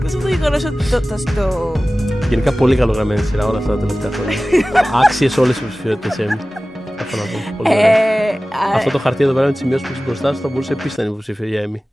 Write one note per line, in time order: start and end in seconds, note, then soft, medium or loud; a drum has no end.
0.00 1.73 B1 medium
0.00 1.72 B3 medium
0.00 1.71 C#4 medium
0.00 1.71 D#4 medium
0.00 1.66 G#4 loud
0.09 0.18 F#4 medium
0.09 open hi-hat loud
0.20 0.30 B3 medium
0.20 clap soft
0.20 open hi-hat medium
0.32 0.42 B3 medium
0.32 kick loud
0.32 clap loud
0.44 0.54 F#4 medium
0.56 0.66 B3 medium
0.56 open hi-hat loud
0.80 kick loud
1.04 open hi-hat loud
1.28 kick loud
1.28 clap loud
1.51 open hi-hat loud
1.75 3.63 G#1 medium
1.75 5.52 G#3 medium
1.75 5.52 B3 medium
1.75 5.52 D#4 medium
1.75 5.52 F#4 medium
1.75 1.85 F#4 loud
1.75 2.48 B4 loud
1.75 kick loud
1.87 1.96 G#3 medium
1.87 open hi-hat medium
1.99 2.08 G#3 medium
1.99 open hi-hat loud
2.11 2.20 A#4 loud
2.23 2.32 G#3 medium
2.23 kick loud
2.23 clap loud
2.35 2.44 G#3 medium
2.47 2.56 F#4 loud
2.47 3.09 A#4 loud
2.47 clap soft
2.47 open hi-hat loud
2.59 2.68 G#3 medium
2.70 2.80 G#3 medium
2.70 kick loud
2.82 2.92 F#4 medium
2.94 3.04 G#3 medium
2.94 open hi-hat loud
3.06 3.15 G#3 medium
3.18 5.47 G#4 loud
3.18 kick loud
3.18 clap loud
3.30 3.39 G#3 medium
3.42 3.51 G#3 medium
3.42 open hi-hat loud
3.54 3.63 F#4 medium
3.66 5.54 G#1 medium
3.66 3.75 G#3 medium
3.78 3.87 G#3 medium
3.89 3.99 D#4 loud
3.89 open hi-hat loud
4.01 4.11 G#3 medium
4.01 clap soft
4.01 open hi-hat medium
4.13 4.23 G#3 medium
4.13 clap loud
4.25 4.35 C#4 medium
4.37 4.46 G#3 medium
4.37 open hi-hat loud
4.85 open hi-hat loud
5.08 clap loud
5.32 clap medium
5.32 open hi-hat loud
5.44 clap loud
5.56 10.96 F#2 medium
5.56 5.77 F#3 medium
5.56 10.96 F#3 medium
5.56 5.77 C#4 medium
5.56 5.65 D#4 loud
5.56 10.96 D#4 medium
5.56 5.77 F#4 medium
5.56 5.77 A#4 medium
5.56 10.96 A#4 medium
5.56 10.96 C#5 medium
5.56 5.77 D#5 medium
5.56 10.96 C#6 medium
5.68 5.77 F#3 medium
5.80 5.89 F#3 medium
5.80 5.90 F#3 medium
5.80 5.90 C#4 medium
5.80 5.90 F#4 medium
5.80 5.90 A#4 medium
5.80 5.90 D#5 medium
5.92 6.01 F#3 medium
5.92 6.01 C#4 medium
5.92 6.01 F#4 medium
5.92 6.01 A#4 medium
5.92 6.01 G#5 medium
6.04 6.13 F#3 medium
6.04 6.24 F#3 medium
6.04 6.24 C#4 medium
6.04 6.24 F#4 medium
6.04 6.24 A#4 medium
6.04 6.24 D#5 medium
6.04 clap loud
6.15 6.25 F#3 medium
6.27 6.38 F#3 medium
6.27 6.38 C#4 medium
6.27 6.37 D#4 medium
6.27 6.38 F#4 medium
6.27 6.38 A#4 medium
6.27 6.38 D#5 medium
6.27 clap soft
6.39 6.49 F#3 medium
6.39 6.50 F#3 medium
6.39 6.50 C#4 medium
6.39 6.50 F#4 medium
6.39 6.50 A#4 medium
6.39 6.50 D#5 loud
6.51 6.61 F#3 medium
6.51 6.72 F#3 medium
6.51 6.72 C#4 medium
6.51 6.72 F#4 medium
6.51 6.72 A#4 medium
6.51 6.72 D#5 medium
6.63 6.73 D#4 medium
6.75 6.84 F#3 medium
6.75 6.84 C#4 medium
6.75 6.84 F#4 medium
6.75 6.84 A#4 medium
6.75 6.84 D#5 medium
6.87 6.96 F#3 medium
6.87 6.97 F#3 medium
6.87 6.97 C#4 medium
6.87 6.97 F#4 medium
6.87 6.97 A#4 medium
6.87 6.97 D#5 loud
6.99 7.11 F#3 medium
6.99 7.11 C#4 medium
6.99 7.11 F#4 medium
6.99 7.11 A#4 medium
6.99 7.11 D#5 medium
6.99 clap loud
7.11 7.20 F#3 medium
7.23 7.32 F#3 medium
7.23 7.32 C#4 medium
7.23 7.32 F#4 medium
7.23 7.32 A#4 medium
7.23 7.32 D#5 medium
7.35 7.45 F#3 loud
7.35 7.45 C#4 medium
7.35 7.44 D#4 medium
7.35 7.45 F#4 medium
7.35 7.45 A#4 medium
7.35 7.45 G#5 loud
7.46 7.68 F#3 medium
7.46 7.56 F#3 medium
7.46 7.68 C#4 medium
7.46 7.68 F#4 medium
7.46 7.68 A#4 medium
7.46 7.68 D#5 medium
7.58 7.68 F#3 medium
7.70 7.81 F#3 medium
7.70 7.80 C#4 medium
7.70 7.81 C#4 medium
7.70 7.81 F#4 medium
7.70 7.81 A#4 medium
7.70 7.81 D#5 medium
7.82 7.91 F#3 medium
7.82 7.92 F#3 medium
7.82 7.91 C#4 medium
7.82 7.91 F#4 medium
7.82 7.91 A#4 medium
7.82 7.91 G#5 medium
7.82 clap soft
7.94 8.04 F#3 medium
7.94 8.14 F#3 medium
7.94 8.14 C#4 medium
7.94 8.14 F#4 medium
7.94 8.14 A#4 medium
7.94 8.14 D#5 medium
7.94 clap loud
8.06 8.15 D#4 medium
8.18 8.27 F#3 medium
8.18 8.28 F#3 medium
8.18 8.28 C#4 medium
8.18 8.28 F#4 medium
8.18 8.28 A#4 medium
8.18 8.28 D#5 medium
8.30 8.40 F#3 medium
8.30 8.40 C#4 medium
8.30 8.40 F#4 medium
8.30 8.40 A#4 medium
8.30 8.40 D#5 loud
8.42 8.63 F#3 medium
8.42 8.63 C#4 medium
8.42 8.63 F#4 medium
8.42 8.63 A#4 medium
8.42 8.63 D#5 medium
8.66 8.75 F#3 medium
8.66 8.75 C#4 medium
8.66 8.75 F#4 medium
8.66 8.75 A#4 medium
8.66 8.75 D#5 medium
8.78 8.88 F#3 medium
8.78 8.88 C#4 medium
8.78 8.88 F#4 medium
8.78 8.88 A#4 medium
8.78 8.88 D#5 loud
8.89 9.02 F#3 medium
8.89 9.02 C#4 medium
8.89 9.02 F#4 medium
8.89 9.02 A#4 medium
8.89 9.02 D#5 medium
8.89 clap loud
9.13 9.22 F#3 medium
9.13 9.22 C#4 medium
9.13 9.22 F#4 medium
9.13 9.22 A#4 medium
9.13 9.22 D#5 medium
9.25 9.35 F#3 loud
9.25 9.35 C#4 medium
9.25 9.35 F#4 medium
9.25 9.35 A#4 medium
9.25 9.35 G#5 loud
9.37 9.58 F#3 medium
9.37 9.58 C#4 medium
9.37 9.58 F#4 medium
9.37 9.46 G#4 loud
9.37 9.58 A#4 medium
9.37 9.58 D#5 medium
9.49 9.58 C#4 medium
9.61 9.71 F#3 medium
9.61 9.70 C#4 medium
9.61 9.71 C#4 medium
9.61 9.71 F#4 medium
9.61 9.71 A#4 medium
9.61 9.71 D#5 medium
9.73 9.82 F#3 medium
9.73 9.82 C#4 medium
9.73 9.82 F#4 medium
9.73 9.82 A#4 medium
9.73 9.82 G#5 medium
9.85 10.05 F#3 medium
9.85 10.04 C#4 medium
9.85 9.94 C#4 medium
9.85 10.05 F#4 medium
9.85 10.04 A#4 medium
9.85 10.04 D#5 medium
9.85 clap loud
9.97 10.06 C#4 medium
10.08 10.19 F#3 medium
10.08 10.19 C#4 medium
10.08 10.19 F#4 medium
10.08 10.18 G#4 medium
10.08 10.19 A#4 medium
10.08 10.19 D#5 medium
10.08 clap soft
10.20 10.31 F#3 medium
10.20 10.31 C#4 medium
10.20 10.30 C#4 medium
10.20 10.31 F#4 medium
10.20 10.31 A#4 medium
10.20 10.31 D#5 loud
10.32 10.53 F#3 medium
10.32 10.42 C#4 medium
10.32 10.53 C#4 medium
10.32 10.53 F#4 medium
10.32 10.53 A#4 medium
10.32 10.53 D#5 medium
10.44 10.54 G#4 medium
10.56 10.65 F#3 medium
10.56 10.65 C#4 medium
10.56 10.66 C#4 medium
10.56 10.65 F#4 medium
10.56 10.65 A#4 medium
10.56 10.65 D#5 medium
10.68 10.78 F#3 medium
10.68 10.78 C#4 medium
10.68 10.77 C#4 medium
10.68 10.78 F#4 medium
10.68 10.78 A#4 medium
10.68 10.78 D#5 loud
10.80 10.92 F#3 medium
10.80 10.92 C#4 medium
10.80 10.92 F#4 medium
10.80 10.92 A#4 medium
10.80 10.92 D#5 medium
10.80 clap loud
10.92 10.96 C#4 medium